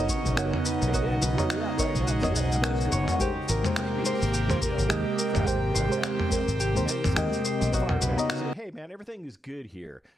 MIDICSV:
0, 0, Header, 1, 6, 480
1, 0, Start_track
1, 0, Key_signature, -4, "major"
1, 0, Tempo, 566038
1, 796, Time_signature, 4, 2, 24, 8
1, 7234, End_track
2, 0, Start_track
2, 0, Title_t, "FM electric piano"
2, 0, Program_c, 0, 5
2, 304, Note_on_c, 0, 59, 91
2, 312, Note_on_c, 0, 70, 80
2, 318, Note_on_c, 0, 73, 81
2, 327, Note_on_c, 0, 78, 99
2, 766, Note_off_c, 0, 59, 0
2, 770, Note_off_c, 0, 70, 0
2, 773, Note_off_c, 0, 73, 0
2, 778, Note_off_c, 0, 78, 0
2, 782, Note_on_c, 0, 59, 80
2, 791, Note_on_c, 0, 70, 78
2, 801, Note_on_c, 0, 73, 76
2, 806, Note_on_c, 0, 75, 95
2, 870, Note_off_c, 0, 59, 0
2, 875, Note_off_c, 0, 70, 0
2, 880, Note_off_c, 0, 73, 0
2, 882, Note_off_c, 0, 75, 0
2, 1166, Note_on_c, 0, 59, 79
2, 1172, Note_on_c, 0, 82, 71
2, 1180, Note_on_c, 0, 73, 75
2, 1185, Note_on_c, 0, 75, 88
2, 1488, Note_off_c, 0, 59, 0
2, 1490, Note_off_c, 0, 82, 0
2, 1494, Note_off_c, 0, 73, 0
2, 1497, Note_off_c, 0, 75, 0
2, 1502, Note_on_c, 0, 59, 83
2, 1507, Note_on_c, 0, 70, 79
2, 1515, Note_on_c, 0, 73, 74
2, 1525, Note_on_c, 0, 75, 98
2, 1639, Note_off_c, 0, 59, 0
2, 1642, Note_off_c, 0, 70, 0
2, 1645, Note_off_c, 0, 73, 0
2, 1650, Note_off_c, 0, 75, 0
2, 1875, Note_on_c, 0, 59, 88
2, 1881, Note_on_c, 0, 70, 81
2, 1892, Note_on_c, 0, 73, 80
2, 1899, Note_on_c, 0, 75, 97
2, 1945, Note_off_c, 0, 59, 0
2, 1947, Note_off_c, 0, 70, 0
2, 1953, Note_off_c, 0, 73, 0
2, 1956, Note_off_c, 0, 75, 0
2, 2219, Note_on_c, 0, 59, 93
2, 2229, Note_on_c, 0, 70, 85
2, 2235, Note_on_c, 0, 73, 79
2, 2242, Note_on_c, 0, 78, 101
2, 2683, Note_off_c, 0, 59, 0
2, 2689, Note_off_c, 0, 70, 0
2, 2691, Note_off_c, 0, 73, 0
2, 2695, Note_off_c, 0, 78, 0
2, 2705, Note_on_c, 0, 56, 85
2, 2712, Note_on_c, 0, 67, 80
2, 2721, Note_on_c, 0, 70, 82
2, 2727, Note_on_c, 0, 72, 93
2, 2792, Note_off_c, 0, 56, 0
2, 2795, Note_off_c, 0, 67, 0
2, 2800, Note_off_c, 0, 70, 0
2, 2803, Note_off_c, 0, 72, 0
2, 3081, Note_on_c, 0, 56, 82
2, 3088, Note_on_c, 0, 67, 75
2, 3095, Note_on_c, 0, 70, 69
2, 3104, Note_on_c, 0, 72, 90
2, 3405, Note_off_c, 0, 56, 0
2, 3408, Note_off_c, 0, 67, 0
2, 3412, Note_off_c, 0, 70, 0
2, 3416, Note_off_c, 0, 72, 0
2, 3422, Note_on_c, 0, 56, 82
2, 3431, Note_on_c, 0, 67, 77
2, 3438, Note_on_c, 0, 70, 76
2, 3445, Note_on_c, 0, 72, 92
2, 3559, Note_off_c, 0, 56, 0
2, 3564, Note_off_c, 0, 67, 0
2, 3567, Note_off_c, 0, 70, 0
2, 3571, Note_off_c, 0, 72, 0
2, 3797, Note_on_c, 0, 56, 86
2, 3806, Note_on_c, 0, 67, 79
2, 3813, Note_on_c, 0, 70, 77
2, 3819, Note_on_c, 0, 72, 98
2, 3865, Note_off_c, 0, 56, 0
2, 3870, Note_off_c, 0, 67, 0
2, 3873, Note_off_c, 0, 70, 0
2, 3877, Note_off_c, 0, 72, 0
2, 4138, Note_on_c, 0, 56, 92
2, 4146, Note_on_c, 0, 67, 88
2, 4155, Note_on_c, 0, 70, 82
2, 4160, Note_on_c, 0, 75, 102
2, 4603, Note_off_c, 0, 56, 0
2, 4607, Note_off_c, 0, 67, 0
2, 4611, Note_off_c, 0, 70, 0
2, 4614, Note_off_c, 0, 75, 0
2, 4616, Note_on_c, 0, 56, 84
2, 4626, Note_on_c, 0, 67, 83
2, 4635, Note_on_c, 0, 70, 81
2, 4641, Note_on_c, 0, 72, 96
2, 4707, Note_off_c, 0, 56, 0
2, 4712, Note_off_c, 0, 67, 0
2, 4717, Note_off_c, 0, 70, 0
2, 4720, Note_off_c, 0, 72, 0
2, 4993, Note_on_c, 0, 56, 83
2, 5001, Note_on_c, 0, 67, 76
2, 5010, Note_on_c, 0, 70, 75
2, 5018, Note_on_c, 0, 72, 92
2, 5321, Note_off_c, 0, 56, 0
2, 5325, Note_off_c, 0, 67, 0
2, 5330, Note_off_c, 0, 70, 0
2, 5333, Note_off_c, 0, 72, 0
2, 5338, Note_on_c, 0, 56, 88
2, 5343, Note_on_c, 0, 67, 75
2, 5354, Note_on_c, 0, 70, 75
2, 5360, Note_on_c, 0, 72, 89
2, 5477, Note_off_c, 0, 56, 0
2, 5479, Note_off_c, 0, 67, 0
2, 5485, Note_off_c, 0, 70, 0
2, 5488, Note_off_c, 0, 72, 0
2, 5717, Note_on_c, 0, 56, 87
2, 5727, Note_on_c, 0, 67, 80
2, 5735, Note_on_c, 0, 70, 84
2, 5740, Note_on_c, 0, 72, 100
2, 5786, Note_off_c, 0, 56, 0
2, 5790, Note_off_c, 0, 67, 0
2, 5794, Note_off_c, 0, 70, 0
2, 5797, Note_off_c, 0, 72, 0
2, 6060, Note_on_c, 0, 56, 92
2, 6069, Note_on_c, 0, 67, 82
2, 6077, Note_on_c, 0, 70, 82
2, 6085, Note_on_c, 0, 75, 100
2, 6524, Note_off_c, 0, 56, 0
2, 6528, Note_off_c, 0, 67, 0
2, 6532, Note_off_c, 0, 70, 0
2, 6537, Note_off_c, 0, 75, 0
2, 6546, Note_on_c, 0, 59, 86
2, 6553, Note_on_c, 0, 70, 81
2, 6559, Note_on_c, 0, 73, 82
2, 6567, Note_on_c, 0, 75, 92
2, 6633, Note_off_c, 0, 59, 0
2, 6636, Note_off_c, 0, 70, 0
2, 6639, Note_off_c, 0, 73, 0
2, 6643, Note_off_c, 0, 75, 0
2, 6924, Note_on_c, 0, 59, 81
2, 6934, Note_on_c, 0, 82, 78
2, 6938, Note_on_c, 0, 73, 73
2, 6946, Note_on_c, 0, 75, 92
2, 7234, Note_off_c, 0, 59, 0
2, 7234, Note_off_c, 0, 73, 0
2, 7234, Note_off_c, 0, 75, 0
2, 7234, Note_off_c, 0, 82, 0
2, 7234, End_track
3, 0, Start_track
3, 0, Title_t, "Harp"
3, 0, Program_c, 1, 46
3, 0, Note_on_c, 1, 66, 78
3, 0, Note_on_c, 1, 71, 71
3, 78, Note_on_c, 1, 73, 72
3, 312, Note_off_c, 1, 66, 0
3, 316, Note_on_c, 1, 66, 71
3, 551, Note_off_c, 1, 71, 0
3, 555, Note_on_c, 1, 71, 75
3, 789, Note_off_c, 1, 66, 0
3, 793, Note_on_c, 1, 66, 94
3, 1030, Note_off_c, 1, 71, 0
3, 1034, Note_on_c, 1, 71, 71
3, 1273, Note_off_c, 1, 66, 0
3, 1277, Note_on_c, 1, 66, 70
3, 1512, Note_off_c, 1, 73, 0
3, 1516, Note_on_c, 1, 73, 71
3, 1752, Note_off_c, 1, 66, 0
3, 1755, Note_on_c, 1, 66, 76
3, 1996, Note_on_c, 1, 78, 69
3, 2231, Note_off_c, 1, 66, 0
3, 2235, Note_on_c, 1, 66, 91
3, 2470, Note_off_c, 1, 73, 0
3, 2473, Note_on_c, 1, 73, 94
3, 2716, Note_on_c, 1, 67, 96
3, 2766, Note_off_c, 1, 66, 0
3, 2766, Note_off_c, 1, 78, 0
3, 2771, Note_off_c, 1, 71, 0
3, 2958, Note_on_c, 1, 70, 69
3, 3196, Note_on_c, 1, 79, 92
3, 3437, Note_on_c, 1, 72, 70
3, 3487, Note_off_c, 1, 73, 0
3, 3672, Note_off_c, 1, 67, 0
3, 3675, Note_on_c, 1, 67, 78
3, 3912, Note_off_c, 1, 70, 0
3, 3915, Note_on_c, 1, 70, 70
3, 4153, Note_off_c, 1, 67, 0
3, 4156, Note_on_c, 1, 67, 96
3, 4389, Note_off_c, 1, 70, 0
3, 4393, Note_on_c, 1, 70, 72
3, 4513, Note_off_c, 1, 79, 0
3, 4633, Note_on_c, 1, 79, 93
3, 4866, Note_off_c, 1, 72, 0
3, 4870, Note_on_c, 1, 72, 72
3, 5115, Note_off_c, 1, 67, 0
3, 5118, Note_on_c, 1, 67, 69
3, 5352, Note_off_c, 1, 70, 0
3, 5355, Note_on_c, 1, 70, 67
3, 5591, Note_off_c, 1, 67, 0
3, 5595, Note_on_c, 1, 67, 98
3, 5836, Note_off_c, 1, 70, 0
3, 5840, Note_on_c, 1, 70, 69
3, 5950, Note_off_c, 1, 79, 0
3, 6078, Note_on_c, 1, 79, 99
3, 6313, Note_off_c, 1, 72, 0
3, 6316, Note_on_c, 1, 72, 75
3, 6557, Note_on_c, 1, 66, 81
3, 6608, Note_off_c, 1, 67, 0
3, 6608, Note_off_c, 1, 79, 0
3, 6798, Note_on_c, 1, 71, 76
3, 6848, Note_off_c, 1, 70, 0
3, 6848, Note_off_c, 1, 72, 0
3, 7030, Note_off_c, 1, 66, 0
3, 7033, Note_on_c, 1, 66, 93
3, 7234, Note_off_c, 1, 66, 0
3, 7234, Note_off_c, 1, 71, 0
3, 7234, End_track
4, 0, Start_track
4, 0, Title_t, "Analog synth pad"
4, 0, Program_c, 2, 89
4, 0, Note_on_c, 2, 49, 81
4, 0, Note_on_c, 2, 63, 87
4, 796, Note_on_c, 2, 56, 72
4, 2683, Note_off_c, 2, 49, 0
4, 2683, Note_off_c, 2, 63, 0
4, 2697, Note_off_c, 2, 56, 0
4, 2712, Note_on_c, 2, 67, 88
4, 2713, Note_on_c, 2, 48, 79
4, 2715, Note_on_c, 2, 58, 69
4, 4616, Note_off_c, 2, 58, 0
4, 4632, Note_on_c, 2, 60, 71
4, 6520, Note_off_c, 2, 67, 0
4, 6521, Note_off_c, 2, 48, 0
4, 6535, Note_off_c, 2, 60, 0
4, 6547, Note_on_c, 2, 49, 79
4, 6556, Note_on_c, 2, 63, 90
4, 7234, Note_off_c, 2, 49, 0
4, 7234, Note_off_c, 2, 63, 0
4, 7234, End_track
5, 0, Start_track
5, 0, Title_t, "Fretless electric bass"
5, 0, Program_c, 3, 35
5, 214, Note_on_c, 3, 35, 76
5, 313, Note_off_c, 3, 35, 0
5, 313, Note_on_c, 3, 30, 85
5, 418, Note_off_c, 3, 30, 0
5, 693, Note_on_c, 3, 35, 86
5, 994, Note_off_c, 3, 35, 0
5, 1033, Note_on_c, 3, 35, 96
5, 1138, Note_off_c, 3, 35, 0
5, 1650, Note_on_c, 3, 35, 84
5, 1887, Note_off_c, 3, 35, 0
5, 1887, Note_on_c, 3, 30, 80
5, 1993, Note_off_c, 3, 30, 0
5, 1993, Note_on_c, 3, 35, 77
5, 2433, Note_off_c, 3, 35, 0
5, 2473, Note_on_c, 3, 30, 85
5, 2578, Note_off_c, 3, 30, 0
5, 2957, Note_on_c, 3, 32, 89
5, 3060, Note_off_c, 3, 32, 0
5, 3576, Note_on_c, 3, 32, 83
5, 3815, Note_on_c, 3, 39, 82
5, 3827, Note_off_c, 3, 32, 0
5, 3890, Note_off_c, 3, 39, 0
5, 4052, Note_on_c, 3, 32, 84
5, 4154, Note_on_c, 3, 39, 93
5, 4166, Note_off_c, 3, 32, 0
5, 4258, Note_off_c, 3, 39, 0
5, 4534, Note_on_c, 3, 32, 89
5, 4834, Note_off_c, 3, 32, 0
5, 4875, Note_on_c, 3, 32, 98
5, 4979, Note_off_c, 3, 32, 0
5, 5490, Note_on_c, 3, 32, 88
5, 5731, Note_on_c, 3, 39, 87
5, 5744, Note_off_c, 3, 32, 0
5, 5808, Note_off_c, 3, 39, 0
5, 5972, Note_on_c, 3, 32, 78
5, 6074, Note_on_c, 3, 39, 93
5, 6087, Note_off_c, 3, 32, 0
5, 6179, Note_off_c, 3, 39, 0
5, 6454, Note_on_c, 3, 35, 87
5, 6754, Note_off_c, 3, 35, 0
5, 6793, Note_on_c, 3, 35, 94
5, 6898, Note_off_c, 3, 35, 0
5, 7234, End_track
6, 0, Start_track
6, 0, Title_t, "Drums"
6, 73, Note_on_c, 9, 36, 108
6, 76, Note_on_c, 9, 69, 74
6, 158, Note_off_c, 9, 36, 0
6, 161, Note_off_c, 9, 69, 0
6, 213, Note_on_c, 9, 36, 104
6, 218, Note_on_c, 9, 69, 34
6, 298, Note_off_c, 9, 36, 0
6, 303, Note_off_c, 9, 69, 0
6, 316, Note_on_c, 9, 26, 90
6, 320, Note_on_c, 9, 69, 43
6, 401, Note_off_c, 9, 26, 0
6, 405, Note_off_c, 9, 69, 0
6, 453, Note_on_c, 9, 45, 68
6, 538, Note_off_c, 9, 45, 0
6, 555, Note_on_c, 9, 69, 76
6, 640, Note_off_c, 9, 69, 0
6, 694, Note_on_c, 9, 69, 32
6, 779, Note_off_c, 9, 69, 0
6, 792, Note_on_c, 9, 36, 107
6, 796, Note_on_c, 9, 69, 44
6, 877, Note_off_c, 9, 36, 0
6, 881, Note_off_c, 9, 69, 0
6, 1036, Note_on_c, 9, 69, 78
6, 1121, Note_off_c, 9, 69, 0
6, 1172, Note_on_c, 9, 45, 73
6, 1176, Note_on_c, 9, 69, 32
6, 1257, Note_off_c, 9, 45, 0
6, 1261, Note_off_c, 9, 69, 0
6, 1273, Note_on_c, 9, 26, 95
6, 1277, Note_on_c, 9, 69, 43
6, 1358, Note_off_c, 9, 26, 0
6, 1362, Note_off_c, 9, 69, 0
6, 1513, Note_on_c, 9, 36, 103
6, 1516, Note_on_c, 9, 69, 76
6, 1597, Note_off_c, 9, 36, 0
6, 1601, Note_off_c, 9, 69, 0
6, 1650, Note_on_c, 9, 36, 60
6, 1656, Note_on_c, 9, 69, 34
6, 1735, Note_off_c, 9, 36, 0
6, 1741, Note_off_c, 9, 69, 0
6, 1759, Note_on_c, 9, 69, 47
6, 1844, Note_off_c, 9, 69, 0
6, 1893, Note_on_c, 9, 45, 68
6, 1897, Note_on_c, 9, 69, 29
6, 1978, Note_off_c, 9, 45, 0
6, 1982, Note_off_c, 9, 69, 0
6, 1997, Note_on_c, 9, 69, 72
6, 2082, Note_off_c, 9, 69, 0
6, 2136, Note_on_c, 9, 69, 35
6, 2220, Note_off_c, 9, 69, 0
6, 2236, Note_on_c, 9, 26, 93
6, 2240, Note_on_c, 9, 69, 43
6, 2321, Note_off_c, 9, 26, 0
6, 2325, Note_off_c, 9, 69, 0
6, 2378, Note_on_c, 9, 69, 29
6, 2463, Note_off_c, 9, 69, 0
6, 2477, Note_on_c, 9, 69, 72
6, 2562, Note_off_c, 9, 69, 0
6, 2610, Note_on_c, 9, 45, 73
6, 2614, Note_on_c, 9, 69, 34
6, 2695, Note_off_c, 9, 45, 0
6, 2699, Note_off_c, 9, 69, 0
6, 2713, Note_on_c, 9, 36, 111
6, 2715, Note_on_c, 9, 69, 43
6, 2798, Note_off_c, 9, 36, 0
6, 2800, Note_off_c, 9, 69, 0
6, 2955, Note_on_c, 9, 69, 70
6, 3040, Note_off_c, 9, 69, 0
6, 3091, Note_on_c, 9, 45, 72
6, 3095, Note_on_c, 9, 69, 29
6, 3175, Note_off_c, 9, 45, 0
6, 3179, Note_off_c, 9, 69, 0
6, 3191, Note_on_c, 9, 26, 88
6, 3195, Note_on_c, 9, 69, 40
6, 3276, Note_off_c, 9, 26, 0
6, 3280, Note_off_c, 9, 69, 0
6, 3437, Note_on_c, 9, 69, 70
6, 3521, Note_off_c, 9, 69, 0
6, 3579, Note_on_c, 9, 69, 33
6, 3663, Note_off_c, 9, 69, 0
6, 3679, Note_on_c, 9, 69, 45
6, 3764, Note_off_c, 9, 69, 0
6, 3812, Note_on_c, 9, 45, 79
6, 3816, Note_on_c, 9, 69, 27
6, 3897, Note_off_c, 9, 45, 0
6, 3901, Note_off_c, 9, 69, 0
6, 3913, Note_on_c, 9, 36, 101
6, 3919, Note_on_c, 9, 69, 69
6, 3998, Note_off_c, 9, 36, 0
6, 4003, Note_off_c, 9, 69, 0
6, 4052, Note_on_c, 9, 36, 104
6, 4059, Note_on_c, 9, 69, 35
6, 4137, Note_off_c, 9, 36, 0
6, 4143, Note_off_c, 9, 69, 0
6, 4155, Note_on_c, 9, 26, 84
6, 4159, Note_on_c, 9, 69, 42
6, 4239, Note_off_c, 9, 26, 0
6, 4243, Note_off_c, 9, 69, 0
6, 4399, Note_on_c, 9, 69, 75
6, 4484, Note_off_c, 9, 69, 0
6, 4535, Note_on_c, 9, 45, 76
6, 4539, Note_on_c, 9, 69, 31
6, 4620, Note_off_c, 9, 45, 0
6, 4624, Note_off_c, 9, 69, 0
6, 4633, Note_on_c, 9, 36, 106
6, 4639, Note_on_c, 9, 69, 42
6, 4718, Note_off_c, 9, 36, 0
6, 4724, Note_off_c, 9, 69, 0
6, 4882, Note_on_c, 9, 69, 74
6, 4966, Note_off_c, 9, 69, 0
6, 5020, Note_on_c, 9, 69, 30
6, 5105, Note_off_c, 9, 69, 0
6, 5117, Note_on_c, 9, 26, 93
6, 5121, Note_on_c, 9, 69, 43
6, 5202, Note_off_c, 9, 26, 0
6, 5206, Note_off_c, 9, 69, 0
6, 5253, Note_on_c, 9, 45, 69
6, 5338, Note_off_c, 9, 45, 0
6, 5353, Note_on_c, 9, 36, 89
6, 5355, Note_on_c, 9, 69, 64
6, 5437, Note_off_c, 9, 36, 0
6, 5440, Note_off_c, 9, 69, 0
6, 5492, Note_on_c, 9, 36, 55
6, 5497, Note_on_c, 9, 69, 29
6, 5577, Note_off_c, 9, 36, 0
6, 5582, Note_off_c, 9, 69, 0
6, 5598, Note_on_c, 9, 69, 43
6, 5682, Note_off_c, 9, 69, 0
6, 5736, Note_on_c, 9, 69, 28
6, 5821, Note_off_c, 9, 69, 0
6, 5837, Note_on_c, 9, 69, 72
6, 5922, Note_off_c, 9, 69, 0
6, 5972, Note_on_c, 9, 45, 82
6, 5976, Note_on_c, 9, 69, 33
6, 6057, Note_off_c, 9, 45, 0
6, 6061, Note_off_c, 9, 69, 0
6, 6075, Note_on_c, 9, 26, 85
6, 6079, Note_on_c, 9, 69, 40
6, 6160, Note_off_c, 9, 26, 0
6, 6164, Note_off_c, 9, 69, 0
6, 6215, Note_on_c, 9, 69, 28
6, 6300, Note_off_c, 9, 69, 0
6, 6317, Note_on_c, 9, 69, 68
6, 6402, Note_off_c, 9, 69, 0
6, 6457, Note_on_c, 9, 69, 32
6, 6542, Note_off_c, 9, 69, 0
6, 6554, Note_on_c, 9, 36, 100
6, 6556, Note_on_c, 9, 69, 43
6, 6639, Note_off_c, 9, 36, 0
6, 6641, Note_off_c, 9, 69, 0
6, 6691, Note_on_c, 9, 45, 81
6, 6776, Note_off_c, 9, 45, 0
6, 6797, Note_on_c, 9, 69, 73
6, 6882, Note_off_c, 9, 69, 0
6, 6939, Note_on_c, 9, 69, 29
6, 7023, Note_off_c, 9, 69, 0
6, 7036, Note_on_c, 9, 26, 91
6, 7040, Note_on_c, 9, 69, 42
6, 7121, Note_off_c, 9, 26, 0
6, 7125, Note_off_c, 9, 69, 0
6, 7234, End_track
0, 0, End_of_file